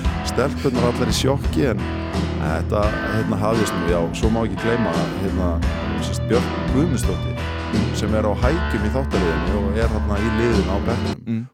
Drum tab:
HH |x-x-x-x-x-x-x-x-|x-x-x-x-x-x-x-x-|x-x-x-x-x-x-x-x-|x-x-x-x-x-x-x---|
SD |----oo------o---|----o-------o---|----o------oo---|----o-------o-oo|
BD |o-----o-o-------|o-----o-o-------|o-----o-o-------|o-----o-o-------|